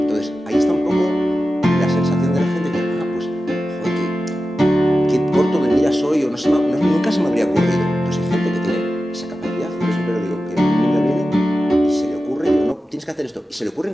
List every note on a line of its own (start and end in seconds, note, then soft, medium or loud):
0.00 0.54 A3 soft
0.00 0.52 D4 soft
0.00 0.50 F#4 medium
0.52 0.89 A3 soft
0.52 0.89 D4 medium
0.52 0.89 F#4 medium
0.89 1.63 F#3 medium
0.89 1.63 A3 medium
0.89 1.63 D4 medium
0.89 1.63 F#4 medium
1.63 2.37 F2 medium
1.63 2.37 C3 medium
1.63 2.36 F3 medium
1.63 2.38 A3 medium
1.63 2.38 C4 medium
1.63 2.38 F4 medium
2.37 2.74 F3 medium
2.37 2.74 A3 medium
2.37 2.73 C4 medium
2.37 2.72 F4 medium
2.73 3.49 F3 soft
2.73 3.49 A3 medium
2.73 3.47 C4 soft
2.73 3.46 F4 medium
3.47 3.83 F3 soft
3.47 3.83 A3 soft
3.47 3.84 C4 medium
3.47 3.85 F4 medium
3.84 4.58 F3 medium
3.84 4.59 A3 medium
3.84 4.59 C4 medium
3.84 4.60 F4 medium
4.59 5.33 D3 medium
4.59 5.31 F#3 medium
4.59 5.33 A3 medium
4.59 5.33 D4 medium
4.59 5.33 F#4 loud
5.32 5.69 F#3 medium
5.32 5.70 A3 medium
5.32 5.70 D4 medium
5.32 5.69 F#4 medium
5.70 6.45 A3 soft
5.70 6.44 D4 medium
5.70 6.42 F#4 medium
6.43 6.81 A3 soft
6.43 6.81 D4 medium
6.43 6.81 F#4 medium
6.81 7.56 F#3 medium
6.81 7.56 A3 medium
6.81 7.56 D4 medium
6.81 7.57 F#4 medium
7.56 8.31 F2 medium
7.56 8.31 C3 medium
7.56 8.29 F3 medium
7.56 8.31 A3 medium
7.56 8.31 C4 medium
7.56 8.31 F4 medium
8.30 8.68 F3 medium
8.30 8.68 A3 medium
8.30 8.67 C4 medium
8.30 8.66 F4 medium
8.67 9.44 F3 soft
8.67 9.44 A3 medium
8.67 9.43 C4 medium
8.67 9.42 F4 medium
9.43 9.79 F3 soft
9.43 9.80 A3 soft
9.43 9.81 C4 soft
9.43 9.81 F4 medium
9.80 10.57 F3 medium
9.80 10.57 A3 medium
9.80 10.57 C4 medium
9.80 10.58 F4 medium
10.56 11.33 D3 medium
10.56 11.30 F#3 medium
10.56 11.32 A3 medium
10.56 11.32 D4 medium
10.56 11.33 F#4 medium
11.32 11.70 F#3 medium
11.32 11.70 A3 medium
11.32 11.70 D4 medium
11.32 11.69 F#4 medium
11.70 12.47 A3 soft
11.70 12.45 D4 medium
11.70 12.44 F#4 medium
12.45 12.72 A3 soft
12.45 12.72 D4 medium
12.45 12.72 F#4 medium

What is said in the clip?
Entonces, ahí está un poco la sensación de la gente que dice, ah, pues, joder, qué, qué corto de mira soy, o nunca se me habría ocurrido. Entonces, hay gente que tiene esa capacidad. Yo siempre lo digo, que un niño viene y se le ocurre, y digo, no, tienes que hacer esto, y se le ocurren